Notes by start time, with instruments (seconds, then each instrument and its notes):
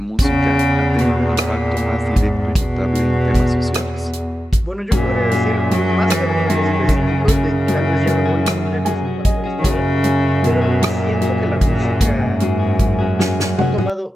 0.19 bass clarinet E2, cello C#3, kick, closed hi-hat
0.59 closed hi-hat
0.98 cello B2, closed hi-hat
1.37 cello A#2, cross-stick, closed hi-hat
1.77 closed hi-hat
2.16 cello G#2, kick, closed hi-hat
2.55 bass clarinet E2, cello B2, kick, closed hi-hat
2.95 closed hi-hat
3.35 kick, cross-stick, closed hi-hat
3.74 cross-stick, closed hi-hat
4.13 closed hi-hat
4.53 kick, closed hi-hat
4.91 bass clarinet F#2, cello A#2, clean electric guitar F#3 A#3 C#4 F#4 G#4, upright piano F#3, kick, closed hi-hat
5.30 upright piano F#3, clean electric guitar A#3 C#4 F#4 G#4, closed hi-hat
5.50 clean electric guitar C#4 F#4 G#4
5.70 upright piano F#3, cello F#3, cross-stick, closed hi-hat
5.90 clean electric guitar C#4 F#4 G#4
6.09 cello E3, clean electric guitar F#3 A#3 C#4 F#4 G#4, upright piano F#3, cross-stick, closed hi-hat
6.49 cello D#3, upright piano F#3, clean electric guitar A#3 C#4 F#4 G#4, closed hi-hat
6.68 clean electric guitar C#4 F#4 G#4
6.89 cello C#3, kick, closed hi-hat
7.08 clean electric guitar C#4 F#4 G#4
7.27 bass clarinet F#2, upright piano C#3, cello C#3, clean electric guitar F#3 A#3 C#4 F#4 G#4, kick, closed hi-hat
7.66 upright piano F#3, clean electric guitar A#3 C#4 F#4 G#4, closed hi-hat
7.86 clean electric guitar C#4 F#4 G#4
8.06 upright piano F#3, cross-stick, closed hi-hat
8.25 clean electric guitar C#4 F#4 G#4
8.46 clean electric guitar F#3 A#3 C#4 F#4 G#4, upright piano F#3, cross-stick, closed hi-hat
8.85 upright piano F#3 G#5, clean electric guitar A#3 C#4 F#4 G#4, closed hi-hat
9.05 clean electric guitar C#4 F#4 G#4
9.25 upright piano D#5, kick, closed hi-hat
9.44 clean electric guitar C#4 F#4 G#4
9.59 cello D#3
9.63 bass clarinet F#2, cello C#3, clean electric guitar F#3 A#3 C#4 F#4 G#4, upright piano F#3, kick, closed hi-hat
10.03 upright piano F#3, clean electric guitar A#3 C#4 F#4 G#4, closed hi-hat
10.22 clean electric guitar C#4 F#4 G#4
10.42 cello B2, upright piano F#3, closed hi-hat
10.62 clean electric guitar C#4 F#4 G#4
10.81 clean electric guitar F#3 A#3 C#4 F#4 G#4, upright piano F#3, cross-stick, closed hi-hat
10.86 cello A#2
11.21 upright piano F#3, clean electric guitar A#3 C#4 F#4 G#4, closed hi-hat
11.40 clean electric guitar C#4 F#4 G#4
11.61 cello A#2, kick, closed hi-hat
11.80 clean electric guitar C#4 F#4 G#4
12.00 bass clarinet F#2, cello G#2, clean electric guitar F#3 A#3 C#4 F#4 G#4, upright piano A#3, kick, closed hi-hat
12.39 upright piano F#3, clean electric guitar A#3 C#4 F#4 G#4, closed hi-hat
12.59 clean electric guitar C#4 F#4 G#4
12.79 upright piano F#3, kick, closed hi-hat
12.99 clean electric guitar C#4 F#4 G#4
13.19 upright piano F#3, clean electric guitar F#3 A#3 C#4 F#4 G#4, snare
13.40 snare
13.58 upright piano F#3 F#5, clean electric guitar A#3 C#4 F#4 G#4, high tom
13.78 clean electric guitar C#4 F#4 G#4, mid tom